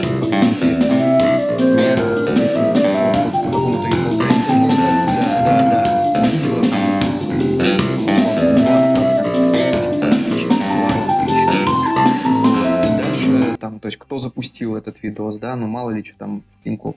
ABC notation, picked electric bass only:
X:1
M:5/4
L:1/16
Q:1/4=155
K:Gdor
V:1 name="Picked electric bass" clef=bass
C,,2 z G,,2 z E,,3 C,3 C,,2 z B,,,3 C,2 | G,,,2 z D,,2 z B,,,3 G,,3 G,,,2 z F,,,3 G,,,2 | F,,,2 z C,,2 z A,,,3 F,,3 F,,,2 z E,,, A,,,2 G,,,2 | G,,,2 z D,,2 z B,,,3 G,,3 G,,,2 z F,,,3 G,,2 |
C,,2 z G,,2 z E,,3 C,3 C,,2 z B,,,3 C,2 | G,,,2 z D,,2 z B,,,3 G,,3 G,,,2 z F,,,3 G,,2 | F,,,2 z C,,2 z A,,,3 F,,3 F,,,2 C,,2 A,,,2 G,,,2 |]